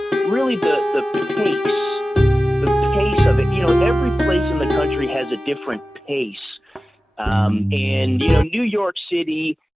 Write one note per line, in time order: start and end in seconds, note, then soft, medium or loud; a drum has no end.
0.00 0.15 G#4 medium
0.00 0.18 G#4 medium
0.12 0.68 G4 medium
0.12 1.14 G4 medium
0.62 1.20 G#4 medium
0.62 darbuka tek medium
1.14 1.21 G4 medium
1.14 2.13 G4 medium
1.22 1.29 G4 medium
1.29 1.36 G4 medium
1.37 1.45 G4 medium
1.45 1.52 G4 medium
1.52 1.71 G4 medium
1.65 2.22 G#4 medium
1.65 darbuka tek medium
2.16 3.07 C2 medium
2.16 2.73 G4 medium
2.16 2.69 G4 medium
2.16 darbuka dum medium
2.67 3.12 G#4 medium
2.67 3.18 G#4 medium
3.12 3.24 G#4 medium
3.18 4.98 C2 medium
3.18 4.43 G4 medium
3.18 4.17 G4 medium
3.18 darbuka dum medium
3.68 5.02 F4 medium
4.19 5.64 D#4 medium
4.19 4.73 D#4 medium
4.19 darbuka tek medium
4.63 4.76 G#4 medium
4.70 5.96 G4 medium
4.70 5.73 G4 medium
5.73 darbuka tek medium
6.76 darbuka tek medium
7.26 8.16 G2 medium
7.26 darbuka dum medium
8.21 8.44 G#4 medium
8.28 8.44 C2 medium
8.28 8.38 B4 medium
8.28 8.44 B4 medium
8.28 darbuka dum medium
8.36 8.44 C5 medium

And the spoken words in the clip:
really the the pace, the pace of it. You know, every place in the country has a different pace, um, and you know, New York City